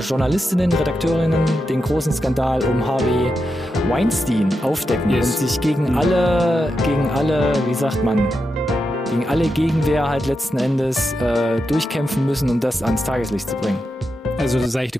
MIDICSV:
0, 0, Header, 1, 7, 480
1, 0, Start_track
1, 0, Tempo, 759494
1, 453, Time_signature, 4, 2, 24, 8
1, 9266, End_track
2, 0, Start_track
2, 0, Title_t, "Hollow-body jazz guitar"
2, 0, Program_c, 0, 26
2, 1665, Note_on_c, 0, 65, 76
2, 1802, Note_off_c, 0, 65, 0
2, 1802, Note_on_c, 0, 67, 92
2, 1890, Note_off_c, 0, 67, 0
2, 1903, Note_on_c, 0, 69, 93
2, 2036, Note_off_c, 0, 69, 0
2, 2050, Note_on_c, 0, 72, 75
2, 2363, Note_off_c, 0, 72, 0
2, 5026, Note_on_c, 0, 69, 69
2, 5158, Note_off_c, 0, 69, 0
2, 5166, Note_on_c, 0, 72, 83
2, 5265, Note_off_c, 0, 72, 0
2, 5265, Note_on_c, 0, 74, 89
2, 5397, Note_off_c, 0, 74, 0
2, 5411, Note_on_c, 0, 72, 87
2, 5495, Note_off_c, 0, 72, 0
2, 5498, Note_on_c, 0, 70, 78
2, 5634, Note_off_c, 0, 70, 0
2, 5650, Note_on_c, 0, 67, 78
2, 6194, Note_off_c, 0, 67, 0
2, 9266, End_track
3, 0, Start_track
3, 0, Title_t, "Grand piano"
3, 0, Program_c, 1, 0
3, 0, Control_c, 1, 64, 127
3, 0, Note_on_c, 1, 55, 80
3, 0, Note_on_c, 1, 64, 77
3, 0, Note_on_c, 1, 69, 69
3, 0, Note_on_c, 1, 70, 94
3, 285, Note_off_c, 1, 55, 0
3, 289, Note_off_c, 1, 64, 0
3, 292, Note_off_c, 1, 69, 0
3, 295, Note_off_c, 1, 70, 0
3, 452, Note_on_c, 1, 56, 117
3, 455, Note_on_c, 1, 67, 104
3, 462, Control_c, 1, 64, 0
3, 464, Note_on_c, 1, 70, 94
3, 470, Note_on_c, 1, 72, 112
3, 572, Control_c, 1, 64, 127
3, 810, Note_off_c, 1, 56, 0
3, 812, Note_off_c, 1, 67, 0
3, 816, Note_off_c, 1, 70, 0
3, 819, Note_off_c, 1, 72, 0
3, 833, Note_on_c, 1, 56, 83
3, 839, Note_on_c, 1, 67, 80
3, 845, Note_on_c, 1, 70, 73
3, 851, Note_on_c, 1, 72, 100
3, 1608, Note_off_c, 1, 56, 0
3, 1612, Note_off_c, 1, 67, 0
3, 1615, Note_off_c, 1, 70, 0
3, 1617, Note_off_c, 1, 72, 0
3, 1646, Note_on_c, 1, 56, 83
3, 1653, Note_on_c, 1, 67, 73
3, 1659, Note_on_c, 1, 70, 86
3, 1665, Note_on_c, 1, 72, 84
3, 1886, Note_on_c, 1, 53, 86
3, 1888, Note_off_c, 1, 67, 0
3, 1889, Note_off_c, 1, 56, 0
3, 1892, Note_on_c, 1, 63, 78
3, 1896, Note_off_c, 1, 70, 0
3, 1897, Note_on_c, 1, 67, 81
3, 1899, Note_off_c, 1, 72, 0
3, 1901, Control_c, 1, 64, 0
3, 1905, Note_on_c, 1, 68, 87
3, 1947, Note_on_c, 1, 69, 89
3, 1949, Note_off_c, 1, 68, 0
3, 2006, Control_c, 1, 64, 127
3, 2345, Note_off_c, 1, 53, 0
3, 2348, Note_off_c, 1, 63, 0
3, 2351, Note_off_c, 1, 67, 0
3, 2364, Note_on_c, 1, 52, 105
3, 2369, Note_on_c, 1, 62, 87
3, 2375, Note_on_c, 1, 65, 99
3, 2376, Note_off_c, 1, 69, 0
3, 2381, Control_c, 1, 64, 0
3, 2382, Note_on_c, 1, 68, 114
3, 2500, Control_c, 1, 64, 127
3, 3052, Note_off_c, 1, 52, 0
3, 3055, Note_off_c, 1, 62, 0
3, 3058, Note_off_c, 1, 65, 0
3, 3062, Note_off_c, 1, 68, 0
3, 3082, Note_on_c, 1, 52, 94
3, 3088, Note_on_c, 1, 62, 75
3, 3096, Note_on_c, 1, 65, 81
3, 3102, Note_on_c, 1, 68, 98
3, 3220, Note_off_c, 1, 52, 0
3, 3226, Note_off_c, 1, 62, 0
3, 3229, Note_on_c, 1, 52, 85
3, 3230, Note_off_c, 1, 65, 0
3, 3233, Note_off_c, 1, 68, 0
3, 3235, Note_on_c, 1, 62, 73
3, 3240, Note_on_c, 1, 65, 81
3, 3247, Note_on_c, 1, 68, 92
3, 3803, Note_on_c, 1, 46, 95
3, 3807, Note_off_c, 1, 68, 0
3, 3808, Note_on_c, 1, 58, 85
3, 3809, Note_off_c, 1, 52, 0
3, 3812, Note_off_c, 1, 62, 0
3, 3814, Note_off_c, 1, 65, 0
3, 3817, Note_on_c, 1, 68, 82
3, 3820, Control_c, 1, 64, 0
3, 3822, Note_on_c, 1, 73, 98
3, 3914, Control_c, 1, 64, 127
3, 4264, Note_off_c, 1, 46, 0
3, 4267, Note_off_c, 1, 58, 0
3, 4271, Note_off_c, 1, 68, 0
3, 4273, Note_off_c, 1, 73, 0
3, 4282, Note_on_c, 1, 45, 112
3, 4288, Note_on_c, 1, 57, 94
3, 4295, Note_on_c, 1, 67, 85
3, 4302, Control_c, 1, 64, 0
3, 4303, Note_on_c, 1, 72, 123
3, 4400, Control_c, 1, 64, 127
3, 4645, Note_off_c, 1, 45, 0
3, 4648, Note_off_c, 1, 57, 0
3, 4652, Note_off_c, 1, 67, 0
3, 4655, Note_off_c, 1, 72, 0
3, 4671, Note_on_c, 1, 45, 97
3, 4677, Note_on_c, 1, 57, 76
3, 4685, Note_on_c, 1, 67, 90
3, 4690, Note_on_c, 1, 72, 106
3, 5250, Note_off_c, 1, 45, 0
3, 5253, Note_off_c, 1, 57, 0
3, 5257, Note_off_c, 1, 67, 0
3, 5259, Note_off_c, 1, 72, 0
3, 5261, Control_c, 1, 64, 0
3, 5379, Control_c, 1, 64, 127
3, 5485, Note_on_c, 1, 48, 84
3, 5491, Note_on_c, 1, 58, 87
3, 5499, Note_on_c, 1, 65, 76
3, 5505, Note_on_c, 1, 72, 94
3, 6173, Note_off_c, 1, 48, 0
3, 6176, Note_off_c, 1, 58, 0
3, 6180, Note_off_c, 1, 65, 0
3, 6183, Note_off_c, 1, 72, 0
3, 6201, Note_on_c, 1, 70, 76
3, 6208, Note_on_c, 1, 69, 47
3, 6211, Note_on_c, 1, 58, 59
3, 6216, Note_on_c, 1, 64, 46
3, 6222, Control_c, 1, 64, 0
3, 6346, Control_c, 1, 64, 127
3, 6549, Note_off_c, 1, 69, 0
3, 6553, Note_off_c, 1, 64, 0
3, 6902, Note_off_c, 1, 70, 0
3, 6910, Note_off_c, 1, 58, 0
3, 6928, Note_on_c, 1, 74, 97
3, 6939, Note_on_c, 1, 62, 66
3, 7153, Note_off_c, 1, 74, 0
3, 7159, Note_off_c, 1, 62, 0
3, 7175, Note_on_c, 1, 70, 88
3, 7183, Note_on_c, 1, 58, 65
3, 7402, Note_off_c, 1, 58, 0
3, 7416, Note_on_c, 1, 69, 78
3, 7417, Note_on_c, 1, 57, 58
3, 7420, Note_on_c, 1, 58, 39
3, 7421, Note_off_c, 1, 70, 0
3, 7422, Note_on_c, 1, 64, 47
3, 7633, Note_off_c, 1, 58, 0
3, 7634, Note_off_c, 1, 64, 0
3, 7869, Note_off_c, 1, 69, 0
3, 7873, Note_off_c, 1, 57, 0
3, 8133, Note_on_c, 1, 70, 74
3, 8139, Note_on_c, 1, 55, 48
3, 8141, Control_c, 1, 64, 0
3, 8141, Note_on_c, 1, 58, 58
3, 8145, Note_on_c, 1, 60, 55
3, 8268, Control_c, 1, 64, 127
3, 8474, Note_off_c, 1, 55, 0
3, 8477, Note_off_c, 1, 60, 0
3, 8500, Note_off_c, 1, 58, 0
3, 8517, Note_on_c, 1, 72, 84
3, 8528, Note_on_c, 1, 60, 65
3, 8530, Note_off_c, 1, 70, 0
3, 8978, Note_off_c, 1, 60, 0
3, 8996, Note_off_c, 1, 72, 0
3, 9005, Note_on_c, 1, 72, 82
3, 9012, Note_on_c, 1, 60, 54
3, 9090, Note_off_c, 1, 72, 0
3, 9092, Note_on_c, 1, 74, 89
3, 9094, Note_off_c, 1, 60, 0
3, 9103, Note_on_c, 1, 62, 66
3, 9125, Note_off_c, 1, 74, 0
3, 9135, Note_off_c, 1, 62, 0
3, 9241, Note_on_c, 1, 75, 103
3, 9266, Note_off_c, 1, 75, 0
3, 9266, End_track
4, 0, Start_track
4, 0, Title_t, "Tonewheel organ"
4, 0, Program_c, 2, 16
4, 0, Note_on_c, 2, 55, 62
4, 0, Note_on_c, 2, 58, 70
4, 0, Note_on_c, 2, 64, 77
4, 424, Note_off_c, 2, 55, 0
4, 433, Note_off_c, 2, 64, 0
4, 435, Note_off_c, 2, 58, 0
4, 444, Note_on_c, 2, 48, 75
4, 446, Note_on_c, 2, 58, 61
4, 450, Note_on_c, 2, 67, 85
4, 1874, Note_off_c, 2, 48, 0
4, 1875, Note_off_c, 2, 58, 0
4, 1895, Note_on_c, 2, 51, 66
4, 1898, Note_on_c, 2, 57, 63
4, 2353, Note_off_c, 2, 67, 0
4, 2369, Note_off_c, 2, 51, 0
4, 2371, Note_off_c, 2, 57, 0
4, 2379, Note_on_c, 2, 65, 86
4, 2380, Note_on_c, 2, 50, 73
4, 2380, Note_on_c, 2, 56, 66
4, 3802, Note_off_c, 2, 50, 0
4, 3802, Note_off_c, 2, 56, 0
4, 3802, Note_off_c, 2, 65, 0
4, 3805, Note_on_c, 2, 49, 63
4, 3806, Note_on_c, 2, 68, 78
4, 3807, Note_on_c, 2, 58, 63
4, 4284, Note_off_c, 2, 49, 0
4, 4285, Note_off_c, 2, 58, 0
4, 4285, Note_off_c, 2, 68, 0
4, 4292, Note_on_c, 2, 48, 75
4, 4295, Note_on_c, 2, 57, 65
4, 4295, Note_on_c, 2, 67, 90
4, 5241, Note_off_c, 2, 48, 0
4, 5244, Note_off_c, 2, 67, 0
4, 5245, Note_off_c, 2, 57, 0
4, 5249, Note_on_c, 2, 48, 69
4, 5249, Note_on_c, 2, 58, 62
4, 5252, Note_on_c, 2, 65, 78
4, 6201, Note_off_c, 2, 48, 0
4, 6201, Note_off_c, 2, 58, 0
4, 6203, Note_off_c, 2, 65, 0
4, 9266, End_track
5, 0, Start_track
5, 0, Title_t, "Fingered electric bass"
5, 0, Program_c, 3, 33
5, 127, Note_on_c, 3, 34, 81
5, 203, Note_off_c, 3, 34, 0
5, 373, Note_on_c, 3, 29, 80
5, 447, Note_off_c, 3, 29, 0
5, 460, Note_on_c, 3, 32, 90
5, 861, Note_off_c, 3, 32, 0
5, 1330, Note_on_c, 3, 34, 91
5, 1405, Note_off_c, 3, 34, 0
5, 1424, Note_on_c, 3, 36, 105
5, 1622, Note_off_c, 3, 36, 0
5, 1668, Note_on_c, 3, 32, 104
5, 1784, Note_off_c, 3, 32, 0
5, 1905, Note_on_c, 3, 29, 113
5, 2304, Note_off_c, 3, 29, 0
5, 2378, Note_on_c, 3, 28, 89
5, 2578, Note_off_c, 3, 28, 0
5, 3107, Note_on_c, 3, 29, 86
5, 3304, Note_off_c, 3, 29, 0
5, 3829, Note_on_c, 3, 34, 104
5, 3944, Note_off_c, 3, 34, 0
5, 3965, Note_on_c, 3, 32, 88
5, 4042, Note_off_c, 3, 32, 0
5, 4208, Note_on_c, 3, 31, 84
5, 4284, Note_off_c, 3, 31, 0
5, 4298, Note_on_c, 3, 33, 88
5, 4700, Note_off_c, 3, 33, 0
5, 5170, Note_on_c, 3, 34, 79
5, 5245, Note_off_c, 3, 34, 0
5, 5265, Note_on_c, 3, 36, 106
5, 5462, Note_off_c, 3, 36, 0
5, 5496, Note_on_c, 3, 33, 100
5, 5617, Note_off_c, 3, 33, 0
5, 5892, Note_on_c, 3, 34, 90
5, 5966, Note_off_c, 3, 34, 0
5, 5986, Note_on_c, 3, 29, 73
5, 6183, Note_off_c, 3, 29, 0
5, 6216, Note_on_c, 3, 31, 87
5, 6417, Note_off_c, 3, 31, 0
5, 6941, Note_on_c, 3, 33, 79
5, 7140, Note_off_c, 3, 33, 0
5, 7810, Note_on_c, 3, 34, 75
5, 7885, Note_off_c, 3, 34, 0
5, 8049, Note_on_c, 3, 29, 77
5, 8125, Note_off_c, 3, 29, 0
5, 8140, Note_on_c, 3, 32, 71
5, 8542, Note_off_c, 3, 32, 0
5, 9007, Note_on_c, 3, 34, 77
5, 9083, Note_off_c, 3, 34, 0
5, 9107, Note_on_c, 3, 36, 102
5, 9266, Note_off_c, 3, 36, 0
5, 9266, End_track
6, 0, Start_track
6, 0, Title_t, "Muted fingered electric bass strokes"
6, 1180, Note_on_c, 9, 29, 46
6, 1243, Note_off_c, 9, 29, 0
6, 3013, Note_on_c, 9, 29, 47
6, 3076, Note_off_c, 9, 29, 0
6, 5019, Note_on_c, 9, 29, 48
6, 5083, Note_off_c, 9, 29, 0
6, 6848, Note_on_c, 9, 29, 41
6, 6911, Note_off_c, 9, 29, 0
6, 7667, Note_on_c, 9, 29, 41
6, 7730, Note_off_c, 9, 29, 0
6, 8863, Note_on_c, 9, 29, 45
6, 8926, Note_off_c, 9, 29, 0
6, 9266, End_track
7, 0, Start_track
7, 0, Title_t, "Drums"
7, 118, Note_on_c, 9, 36, 86
7, 121, Note_on_c, 9, 62, 39
7, 182, Note_off_c, 9, 36, 0
7, 184, Note_off_c, 9, 62, 0
7, 200, Note_on_c, 9, 42, 70
7, 209, Note_on_c, 9, 63, 50
7, 209, Note_on_c, 9, 64, 69
7, 263, Note_off_c, 9, 42, 0
7, 272, Note_off_c, 9, 63, 0
7, 272, Note_off_c, 9, 64, 0
7, 447, Note_on_c, 9, 42, 87
7, 451, Note_on_c, 9, 36, 94
7, 457, Note_on_c, 9, 62, 35
7, 457, Note_on_c, 9, 64, 77
7, 510, Note_off_c, 9, 42, 0
7, 514, Note_off_c, 9, 36, 0
7, 520, Note_off_c, 9, 62, 0
7, 520, Note_off_c, 9, 64, 0
7, 605, Note_on_c, 9, 62, 22
7, 668, Note_off_c, 9, 62, 0
7, 678, Note_on_c, 9, 42, 82
7, 687, Note_on_c, 9, 63, 70
7, 741, Note_off_c, 9, 42, 0
7, 750, Note_off_c, 9, 63, 0
7, 836, Note_on_c, 9, 36, 81
7, 842, Note_on_c, 9, 63, 60
7, 899, Note_off_c, 9, 36, 0
7, 905, Note_off_c, 9, 63, 0
7, 928, Note_on_c, 9, 42, 101
7, 929, Note_on_c, 9, 62, 31
7, 936, Note_on_c, 9, 38, 127
7, 991, Note_off_c, 9, 42, 0
7, 993, Note_off_c, 9, 62, 0
7, 999, Note_off_c, 9, 38, 0
7, 1173, Note_on_c, 9, 36, 100
7, 1175, Note_on_c, 9, 42, 69
7, 1236, Note_off_c, 9, 36, 0
7, 1238, Note_off_c, 9, 42, 0
7, 1329, Note_on_c, 9, 63, 68
7, 1329, Note_on_c, 9, 64, 68
7, 1392, Note_off_c, 9, 63, 0
7, 1392, Note_off_c, 9, 64, 0
7, 1412, Note_on_c, 9, 62, 28
7, 1414, Note_on_c, 9, 42, 72
7, 1475, Note_off_c, 9, 62, 0
7, 1478, Note_off_c, 9, 42, 0
7, 1563, Note_on_c, 9, 62, 22
7, 1626, Note_off_c, 9, 62, 0
7, 1649, Note_on_c, 9, 42, 77
7, 1654, Note_on_c, 9, 63, 59
7, 1712, Note_off_c, 9, 42, 0
7, 1717, Note_off_c, 9, 63, 0
7, 1888, Note_on_c, 9, 42, 87
7, 1891, Note_on_c, 9, 63, 70
7, 1897, Note_on_c, 9, 38, 93
7, 1951, Note_off_c, 9, 42, 0
7, 1954, Note_off_c, 9, 63, 0
7, 1960, Note_off_c, 9, 38, 0
7, 2039, Note_on_c, 9, 62, 43
7, 2102, Note_off_c, 9, 62, 0
7, 2124, Note_on_c, 9, 42, 71
7, 2126, Note_on_c, 9, 63, 50
7, 2126, Note_on_c, 9, 64, 69
7, 2187, Note_off_c, 9, 42, 0
7, 2189, Note_off_c, 9, 63, 0
7, 2189, Note_off_c, 9, 64, 0
7, 2369, Note_on_c, 9, 42, 92
7, 2372, Note_on_c, 9, 36, 113
7, 2375, Note_on_c, 9, 62, 34
7, 2375, Note_on_c, 9, 64, 74
7, 2432, Note_off_c, 9, 42, 0
7, 2435, Note_off_c, 9, 36, 0
7, 2438, Note_off_c, 9, 62, 0
7, 2438, Note_off_c, 9, 64, 0
7, 2522, Note_on_c, 9, 62, 26
7, 2585, Note_off_c, 9, 62, 0
7, 2602, Note_on_c, 9, 42, 84
7, 2605, Note_on_c, 9, 63, 67
7, 2612, Note_on_c, 9, 36, 95
7, 2665, Note_off_c, 9, 42, 0
7, 2669, Note_off_c, 9, 63, 0
7, 2675, Note_off_c, 9, 36, 0
7, 2767, Note_on_c, 9, 63, 65
7, 2830, Note_off_c, 9, 63, 0
7, 2848, Note_on_c, 9, 42, 86
7, 2853, Note_on_c, 9, 62, 29
7, 2856, Note_on_c, 9, 38, 125
7, 2911, Note_off_c, 9, 42, 0
7, 2917, Note_off_c, 9, 62, 0
7, 2919, Note_off_c, 9, 38, 0
7, 3003, Note_on_c, 9, 62, 37
7, 3066, Note_off_c, 9, 62, 0
7, 3094, Note_on_c, 9, 42, 68
7, 3157, Note_off_c, 9, 42, 0
7, 3239, Note_on_c, 9, 36, 86
7, 3248, Note_on_c, 9, 63, 62
7, 3248, Note_on_c, 9, 64, 60
7, 3303, Note_off_c, 9, 36, 0
7, 3311, Note_off_c, 9, 63, 0
7, 3311, Note_off_c, 9, 64, 0
7, 3331, Note_on_c, 9, 42, 67
7, 3331, Note_on_c, 9, 62, 28
7, 3394, Note_off_c, 9, 62, 0
7, 3395, Note_off_c, 9, 42, 0
7, 3476, Note_on_c, 9, 36, 100
7, 3539, Note_off_c, 9, 36, 0
7, 3568, Note_on_c, 9, 42, 77
7, 3569, Note_on_c, 9, 63, 62
7, 3631, Note_off_c, 9, 42, 0
7, 3632, Note_off_c, 9, 63, 0
7, 3716, Note_on_c, 9, 36, 82
7, 3779, Note_off_c, 9, 36, 0
7, 3805, Note_on_c, 9, 42, 81
7, 3811, Note_on_c, 9, 62, 31
7, 3811, Note_on_c, 9, 63, 73
7, 3814, Note_on_c, 9, 38, 98
7, 3869, Note_off_c, 9, 42, 0
7, 3874, Note_off_c, 9, 62, 0
7, 3874, Note_off_c, 9, 63, 0
7, 3877, Note_off_c, 9, 38, 0
7, 3956, Note_on_c, 9, 62, 41
7, 3959, Note_on_c, 9, 36, 83
7, 4020, Note_off_c, 9, 62, 0
7, 4022, Note_off_c, 9, 36, 0
7, 4045, Note_on_c, 9, 42, 72
7, 4046, Note_on_c, 9, 63, 48
7, 4046, Note_on_c, 9, 64, 74
7, 4108, Note_off_c, 9, 42, 0
7, 4109, Note_off_c, 9, 63, 0
7, 4109, Note_off_c, 9, 64, 0
7, 4291, Note_on_c, 9, 36, 105
7, 4291, Note_on_c, 9, 42, 87
7, 4296, Note_on_c, 9, 62, 35
7, 4296, Note_on_c, 9, 64, 77
7, 4354, Note_off_c, 9, 36, 0
7, 4354, Note_off_c, 9, 42, 0
7, 4359, Note_off_c, 9, 62, 0
7, 4359, Note_off_c, 9, 64, 0
7, 4524, Note_on_c, 9, 63, 65
7, 4525, Note_on_c, 9, 42, 76
7, 4587, Note_off_c, 9, 63, 0
7, 4588, Note_off_c, 9, 42, 0
7, 4675, Note_on_c, 9, 36, 91
7, 4685, Note_on_c, 9, 63, 59
7, 4738, Note_off_c, 9, 36, 0
7, 4748, Note_off_c, 9, 63, 0
7, 4767, Note_on_c, 9, 42, 93
7, 4775, Note_on_c, 9, 38, 118
7, 4830, Note_off_c, 9, 42, 0
7, 4838, Note_off_c, 9, 38, 0
7, 5011, Note_on_c, 9, 36, 98
7, 5014, Note_on_c, 9, 42, 66
7, 5074, Note_off_c, 9, 36, 0
7, 5078, Note_off_c, 9, 42, 0
7, 5169, Note_on_c, 9, 63, 68
7, 5169, Note_on_c, 9, 64, 69
7, 5232, Note_off_c, 9, 63, 0
7, 5232, Note_off_c, 9, 64, 0
7, 5252, Note_on_c, 9, 42, 77
7, 5316, Note_off_c, 9, 42, 0
7, 5394, Note_on_c, 9, 62, 24
7, 5458, Note_off_c, 9, 62, 0
7, 5486, Note_on_c, 9, 42, 79
7, 5488, Note_on_c, 9, 36, 96
7, 5489, Note_on_c, 9, 63, 62
7, 5549, Note_off_c, 9, 42, 0
7, 5551, Note_off_c, 9, 36, 0
7, 5552, Note_off_c, 9, 63, 0
7, 5725, Note_on_c, 9, 62, 33
7, 5725, Note_on_c, 9, 63, 68
7, 5727, Note_on_c, 9, 42, 82
7, 5739, Note_on_c, 9, 38, 52
7, 5788, Note_off_c, 9, 62, 0
7, 5788, Note_off_c, 9, 63, 0
7, 5790, Note_off_c, 9, 42, 0
7, 5803, Note_off_c, 9, 38, 0
7, 5884, Note_on_c, 9, 38, 59
7, 5948, Note_off_c, 9, 38, 0
7, 5959, Note_on_c, 9, 63, 51
7, 5959, Note_on_c, 9, 64, 69
7, 5964, Note_on_c, 9, 42, 67
7, 5979, Note_on_c, 9, 38, 85
7, 6022, Note_off_c, 9, 63, 0
7, 6022, Note_off_c, 9, 64, 0
7, 6027, Note_off_c, 9, 42, 0
7, 6042, Note_off_c, 9, 38, 0
7, 6125, Note_on_c, 9, 38, 93
7, 6188, Note_off_c, 9, 38, 0
7, 6202, Note_on_c, 9, 64, 59
7, 6209, Note_on_c, 9, 42, 75
7, 6210, Note_on_c, 9, 36, 87
7, 6265, Note_off_c, 9, 64, 0
7, 6272, Note_off_c, 9, 42, 0
7, 6274, Note_off_c, 9, 36, 0
7, 6356, Note_on_c, 9, 62, 24
7, 6419, Note_off_c, 9, 62, 0
7, 6437, Note_on_c, 9, 63, 63
7, 6444, Note_on_c, 9, 42, 66
7, 6452, Note_on_c, 9, 36, 73
7, 6500, Note_off_c, 9, 63, 0
7, 6507, Note_off_c, 9, 42, 0
7, 6515, Note_off_c, 9, 36, 0
7, 6598, Note_on_c, 9, 63, 54
7, 6662, Note_off_c, 9, 63, 0
7, 6690, Note_on_c, 9, 42, 81
7, 6698, Note_on_c, 9, 38, 121
7, 6753, Note_off_c, 9, 42, 0
7, 6761, Note_off_c, 9, 38, 0
7, 6830, Note_on_c, 9, 62, 28
7, 6893, Note_off_c, 9, 62, 0
7, 6933, Note_on_c, 9, 36, 91
7, 6939, Note_on_c, 9, 42, 58
7, 6996, Note_off_c, 9, 36, 0
7, 7003, Note_off_c, 9, 42, 0
7, 7080, Note_on_c, 9, 36, 74
7, 7081, Note_on_c, 9, 63, 54
7, 7143, Note_off_c, 9, 36, 0
7, 7144, Note_off_c, 9, 63, 0
7, 7166, Note_on_c, 9, 62, 25
7, 7176, Note_on_c, 9, 42, 74
7, 7230, Note_off_c, 9, 62, 0
7, 7239, Note_off_c, 9, 42, 0
7, 7311, Note_on_c, 9, 62, 21
7, 7318, Note_on_c, 9, 36, 83
7, 7375, Note_off_c, 9, 62, 0
7, 7381, Note_off_c, 9, 36, 0
7, 7410, Note_on_c, 9, 63, 62
7, 7412, Note_on_c, 9, 42, 74
7, 7473, Note_off_c, 9, 63, 0
7, 7475, Note_off_c, 9, 42, 0
7, 7649, Note_on_c, 9, 42, 71
7, 7653, Note_on_c, 9, 62, 31
7, 7653, Note_on_c, 9, 63, 58
7, 7658, Note_on_c, 9, 38, 92
7, 7713, Note_off_c, 9, 42, 0
7, 7716, Note_off_c, 9, 62, 0
7, 7716, Note_off_c, 9, 63, 0
7, 7721, Note_off_c, 9, 38, 0
7, 7887, Note_on_c, 9, 42, 68
7, 7891, Note_on_c, 9, 63, 43
7, 7891, Note_on_c, 9, 64, 63
7, 7950, Note_off_c, 9, 42, 0
7, 7955, Note_off_c, 9, 63, 0
7, 7955, Note_off_c, 9, 64, 0
7, 8130, Note_on_c, 9, 64, 61
7, 8132, Note_on_c, 9, 42, 73
7, 8133, Note_on_c, 9, 36, 91
7, 8193, Note_off_c, 9, 64, 0
7, 8195, Note_off_c, 9, 42, 0
7, 8196, Note_off_c, 9, 36, 0
7, 8366, Note_on_c, 9, 63, 69
7, 8369, Note_on_c, 9, 42, 66
7, 8429, Note_off_c, 9, 63, 0
7, 8432, Note_off_c, 9, 42, 0
7, 8520, Note_on_c, 9, 63, 54
7, 8583, Note_off_c, 9, 63, 0
7, 8609, Note_on_c, 9, 62, 26
7, 8613, Note_on_c, 9, 42, 83
7, 8621, Note_on_c, 9, 38, 112
7, 8672, Note_off_c, 9, 62, 0
7, 8676, Note_off_c, 9, 42, 0
7, 8684, Note_off_c, 9, 38, 0
7, 8754, Note_on_c, 9, 62, 31
7, 8817, Note_off_c, 9, 62, 0
7, 8856, Note_on_c, 9, 36, 84
7, 8861, Note_on_c, 9, 42, 59
7, 8919, Note_off_c, 9, 36, 0
7, 8924, Note_off_c, 9, 42, 0
7, 9006, Note_on_c, 9, 63, 59
7, 9070, Note_off_c, 9, 63, 0
7, 9098, Note_on_c, 9, 42, 60
7, 9162, Note_off_c, 9, 42, 0
7, 9234, Note_on_c, 9, 62, 25
7, 9239, Note_on_c, 9, 36, 97
7, 9266, Note_off_c, 9, 36, 0
7, 9266, Note_off_c, 9, 62, 0
7, 9266, End_track
0, 0, End_of_file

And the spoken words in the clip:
Journalistinnen, Redakteurinnen den großen Skandal um Harvey Weinstein aufdecken yes. und sich gegen mhm. alle, gegen alle, wie sagt man, gegen alle Gegenwehr halt letzten Endes äh, durchkämpfen müssen, um das ans Tageslicht zu bringen. Also seichte